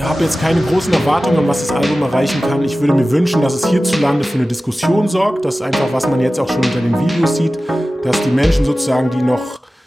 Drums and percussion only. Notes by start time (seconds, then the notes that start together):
0.93 cross-stick, snare
1.69 cross-stick
1.83 cross-stick, snare
2.29 snare
3.93 cross-stick, snare
4.09 cross-stick
4.23 snare
5.73 cross-stick, snare
6.49 cross-stick
6.63 cross-stick, snare
7.09 snare
8.13 cross-stick, snare
8.43 kick, snare